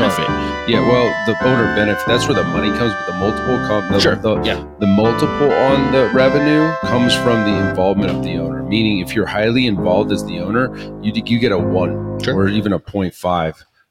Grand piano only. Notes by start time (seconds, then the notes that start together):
0.28 D2 D3 G3 B3 G4
0.73 C2 C3 E3 A3 C4 G4
1.40 G1 G2 E3 A3 C4 G4
1.62 D2 D3 A3 C4 F#4
2.07 A1 A2 D3 A3 C4 F#4
2.36 B1
2.42 C2
2.47 C#2
2.54 D2 D3 G3 A3 G4
3.22 D2 D3 G3 A3 G4
3.45 C2 C3 E3 G3 C4 G4
3.89 G1 G2 E3 G3 C4 G4
4.35 D2 D3 F3 A3 D4 A4
5.02 A1 A2 F3 A3 D4 A4
5.24 G1 G2 D3 A3 B3 G4
5.69 D2 D3 A3 B3 G4
6.13 C2 C3 E3 G3 C4 G4
6.82 G1 G2 E3 G3 C4 G4
7.06 C2 C3 E3 G3 C4 G4
7.50 G1 G2 E3 G3 C4 G4
7.96 C2 C3 D3 G3 C4 G4
9.76 G#1 G#2 D#3 G#3 C4
9.80 G#4
11.57 G#1 G#2 D#3 G#3 C4 F4